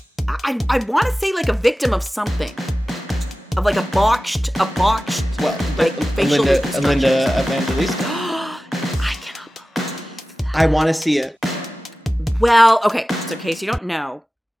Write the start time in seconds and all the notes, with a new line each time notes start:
0.19 kick, closed hi-hat
0.39 closed hi-hat
0.60 kick, closed hi-hat
0.81 closed hi-hat
1.02 kick, closed hi-hat
1.23 closed hi-hat
1.44 kick, closed hi-hat
1.64 closed hi-hat
1.85 kick, closed hi-hat
2.06 closed hi-hat
2.27 kick, snare, closed hi-hat
2.48 closed hi-hat
2.58 snare
2.69 kick, closed hi-hat
2.89 snare, closed hi-hat
3.10 kick, snare, closed hi-hat
3.21 shaker
3.31 closed hi-hat
3.52 kick, closed hi-hat
3.73 snare, closed hi-hat
3.93 kick, snare, closed hi-hat
4.14 closed hi-hat
4.35 kick, closed hi-hat
4.56 snare, closed hi-hat
4.77 kick, snare, closed hi-hat
4.98 closed hi-hat
5.08 snare
5.19 kick, closed hi-hat
5.39 snare, closed hi-hat
5.60 kick, snare, closed hi-hat
5.81 snare, closed hi-hat
6.02 kick, snare, closed hi-hat
6.23 snare, closed hi-hat
6.44 kick, snare, closed hi-hat
6.54 shaker
6.64 snare, closed hi-hat
6.85 kick, snare, closed hi-hat
7.06 snare, closed hi-hat
7.27 kick, snare, closed hi-hat
7.38 snare
7.48 snare, closed hi-hat
7.58 snare
7.69 kick, snare, closed hi-hat
7.79 snare
7.89 snare, closed hi-hat
8.00 snare, shaker
8.73 snare
8.83 snare
8.94 kick, closed hi-hat, crash
9.14 closed hi-hat
9.35 closed hi-hat
9.56 closed hi-hat
9.77 snare, closed hi-hat
9.88 shaker
9.98 closed hi-hat
10.19 closed hi-hat
10.39 kick, closed hi-hat
10.60 kick, closed hi-hat
10.81 closed hi-hat
11.02 closed hi-hat
11.23 closed hi-hat
11.44 snare, closed hi-hat
11.64 closed hi-hat
11.85 closed hi-hat
12.06 kick, closed hi-hat
12.27 kick, closed hi-hat
12.48 closed hi-hat
12.69 closed hi-hat
12.89 closed hi-hat
13.10 snare, closed hi-hat
13.21 shaker
13.31 closed hi-hat
13.52 closed hi-hat
13.73 kick, closed hi-hat